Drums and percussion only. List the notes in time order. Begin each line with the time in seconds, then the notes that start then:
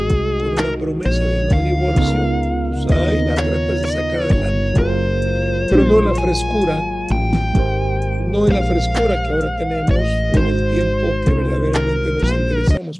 0.10 kick, closed hi-hat
0.57 clap, closed hi-hat
1.03 closed hi-hat
1.50 kick, closed hi-hat
1.96 kick, closed hi-hat
2.43 closed hi-hat
2.89 kick, closed hi-hat
3.36 clap, closed hi-hat
3.83 closed hi-hat
4.29 kick, closed hi-hat
4.75 kick, closed hi-hat
5.22 closed hi-hat
5.68 closed hi-hat
6.15 closed hi-hat
6.62 closed hi-hat
7.08 closed hi-hat
7.33 snare
7.55 kick, closed hi-hat
8.02 closed hi-hat
8.47 kick, closed hi-hat
8.94 clap, closed hi-hat
9.41 closed hi-hat
9.87 kick, closed hi-hat
10.34 kick, closed hi-hat
10.81 closed hi-hat
11.26 kick, closed hi-hat
11.73 clap, closed hi-hat
12.20 closed hi-hat
12.66 kick, closed hi-hat